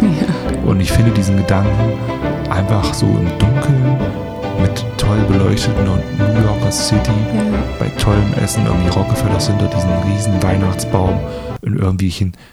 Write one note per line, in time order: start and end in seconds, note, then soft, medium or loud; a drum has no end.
0.00 0.09 B2 medium
0.00 0.42 F#3 loud
0.00 0.08 B3 medium
0.00 0.09 B3 medium
0.00 0.42 D4 loud
0.00 0.12 B4 medium
0.00 0.43 D5 medium
0.00 impact medium
0.17 taiko low-mid medium
0.31 0.38 B2 medium
0.31 0.37 B3 medium
0.31 0.39 B3 medium
0.31 0.41 B4 medium
0.45 0.53 C2 medium
0.45 0.56 C3 medium
0.45 0.53 C3 medium
0.45 2.19 G3 medium
0.45 0.52 C4 medium
0.45 0.51 E4 medium
0.45 3.95 E4 medium
0.45 2.24 C5 medium
0.45 taiko medium
0.90 0.97 C3 medium
0.90 1.00 C4 medium
0.90 0.96 E4 medium
0.90 taiko low-mid medium
1.04 1.12 C2 medium
1.04 1.14 C3 medium
1.04 1.12 C3 medium
1.04 1.11 C4 medium
1.04 1.10 E4 medium
1.04 taiko medium
1.20 taiko low-mid soft
1.49 1.56 C3 medium
1.49 1.59 E3 medium
1.49 1.55 E4 medium
1.63 1.71 C2 medium
1.63 1.73 C3 loud
1.63 1.70 C3 medium
1.63 1.70 C4 medium
1.63 1.69 E4 medium
1.63 taiko medium
1.79 1.85 C3 medium
1.79 1.88 C4 medium
1.79 1.85 E4 medium
1.94 taiko low-mid medium
2.08 2.15 C3 medium
2.08 2.17 C4 medium
2.08 2.14 E4 medium
2.22 2.29 D2 medium
2.22 2.29 D3 medium
2.22 2.32 D3 loud
2.22 2.28 A3 medium
2.22 5.59 A3 medium
2.22 2.29 D4 medium
2.22 3.96 A4 medium
2.22 taiko loud
2.67 2.73 D3 medium
2.67 2.73 D4 medium
2.67 2.76 E4 medium
2.67 taiko low-mid medium
2.81 2.88 D2 medium
2.81 2.87 D3 medium
2.81 2.91 D3 loud
2.81 2.89 A3 medium
2.81 2.87 D4 medium
2.81 taiko medium
2.97 taiko low-mid medium
3.26 3.32 D3 medium
3.26 3.35 A3 medium
3.26 3.32 D4 medium
3.26 3.33 D4 medium
3.40 3.47 D2 medium
3.40 3.47 D3 medium
3.40 3.50 D3 loud
3.40 3.46 A3 medium
3.40 3.46 D4 medium
3.40 taiko medium
3.56 3.62 D3 medium
3.56 3.62 D4 medium
3.56 3.64 E4 medium
3.71 taiko low-mid medium
3.85 3.91 D3 medium
3.85 3.91 D4 medium
3.85 3.94 E4 medium
3.99 4.06 G1 medium
3.99 4.06 G2 medium
3.99 4.08 G3 medium
3.99 5.59 B3 medium
3.99 4.06 D4 medium
3.99 5.73 B4 medium
3.99 taiko loud
4.43 4.50 G2 medium
4.43 4.49 D4 medium
4.43 4.50 G4 medium
4.43 4.53 G4 medium
4.43 taiko low-mid medium
4.58 4.65 G1 medium
4.58 4.65 G2 medium
4.58 4.67 G3 medium
4.58 4.64 D4 medium
4.58 taiko medium
4.73 taiko low-mid medium
5.03 5.09 G2 medium
5.03 5.12 B3 medium
5.03 5.09 D4 medium
5.03 5.10 G4 medium
5.17 5.24 G1 loud
5.17 5.24 G2 loud
5.17 5.26 G3 loud
5.17 5.23 D4 medium
5.17 5.24 D4 medium
5.17 taiko medium
5.32 5.39 G2 medium
5.32 5.38 D4 medium
5.32 5.41 G4 medium
5.32 5.38 G4 medium
5.32 taiko low-mid loud
5.47 taiko high medium
5.61 5.68 G2 medium
5.61 5.67 D4 medium
5.61 5.71 G4 medium
5.61 5.68 G4 medium
5.61 taiko low loud
5.76 5.83 B1 loud
5.76 5.83 B2 medium
5.76 7.49 F#3 loud
5.76 5.85 B3 medium
5.76 5.82 B3 medium
5.76 5.82 D4 loud
5.76 7.49 D4 loud
5.76 7.53 D5 medium
5.76 taiko loud
6.20 6.26 B2 medium
6.20 6.26 D4 medium
6.20 6.29 B4 medium
6.20 taiko low-mid medium
6.35 6.41 B1 loud
6.35 6.41 B2 medium
6.35 6.41 B3 loud
6.35 6.44 B3 medium
6.35 6.41 D4 medium
6.35 taiko medium
6.49 taiko low-mid medium
6.79 6.85 B2 medium
6.79 6.85 D4 medium
6.79 6.88 D4 medium
6.93 7.00 B1 loud
6.93 7.00 B2 loud
6.93 7.00 B3 medium
6.93 7.03 B3 loud
6.93 6.99 D4 loud
6.93 taiko medium
7.08 7.14 B2 medium
7.08 7.14 D4 medium
7.08 7.18 B4 medium
7.23 taiko low-mid medium
7.38 7.44 B2 medium
7.38 7.44 D4 medium
7.38 7.47 B4 medium
7.52 7.59 C2 medium
7.52 7.58 C3 loud
7.52 7.62 C3 medium
7.52 9.25 G3 loud
7.52 7.58 G3 medium
7.52 7.59 C4 medium
7.52 11.02 E4 loud
7.52 9.26 E5 medium
7.52 taiko loud
7.96 8.02 C3 medium
7.96 8.03 C4 medium
7.96 8.06 C4 medium
7.96 taiko low-mid medium
8.11 8.17 C2 loud
8.11 8.17 C3 loud
8.11 8.20 C3 medium
8.11 8.17 G3 medium
8.11 8.17 C4 medium
8.11 taiko medium
8.26 taiko low-mid medium
8.55 8.61 C3 medium
8.55 8.65 E3 medium
8.55 8.61 C4 medium
8.55 8.62 C4 medium
8.70 8.76 C2 loud
8.70 8.76 C3 loud
8.70 8.79 C3 loud
8.70 8.77 G3 medium
8.70 8.77 C4 medium
8.70 taiko medium
8.85 8.91 C3 medium
8.85 8.91 C4 medium
8.85 8.94 C4 medium
9.00 taiko low-mid medium
9.14 9.20 C3 medium
9.14 9.20 C4 medium
9.14 9.21 C4 medium
9.14 9.24 C4 medium
9.29 9.36 D2 loud
9.29 9.35 D3 loud
9.29 9.39 D3 medium
9.29 9.35 A3 medium
9.29 11.56 A3 loud
9.29 11.03 D5 medium
9.29 taiko loud
9.73 9.80 D3 medium
9.73 9.79 A3 medium
9.73 9.80 D4 medium
9.73 9.82 E4 medium
9.73 taiko low-mid medium
9.88 9.94 D2 medium
9.88 9.94 D3 medium
9.88 9.97 D3 medium
9.88 9.94 A3 medium
9.88 9.95 A3 medium
9.88 taiko medium
10.03 taiko low-mid medium
10.32 10.39 D3 medium
10.32 10.38 A3 medium
10.32 10.41 A3 medium
10.32 10.39 D4 medium
10.47 10.53 D2 medium
10.47 10.53 D3 medium
10.47 10.56 D3 loud
10.47 10.53 A3 medium
10.47 taiko medium
10.62 10.68 D3 medium
10.62 10.68 A3 medium
10.62 10.68 D4 medium
10.62 10.71 E4 medium
10.76 taiko low-mid medium
10.91 10.97 D3 medium
10.91 10.96 A3 medium
10.91 10.98 D4 medium
10.91 11.00 E4 medium
11.05 11.12 G1 medium
11.05 11.12 G2 medium
11.05 11.15 G3 medium
11.05 11.12 A3 medium
11.05 11.56 B3 medium
11.05 11.56 B4 medium
11.05 taiko medium
11.50 11.56 G2 medium
11.50 11.56 A3 medium
11.50 11.56 B3 medium
11.50 11.56 G4 medium
11.50 taiko low-mid medium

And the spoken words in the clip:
Ja. Und ich finde diesen Gedanken einfach so im Dunkeln mit toll beleuchteten New Yorker City, ja. bei tollem Essen, irgendwie Rockefellers hinter diesen riesen Weihnachtsbaum in irgendwelchen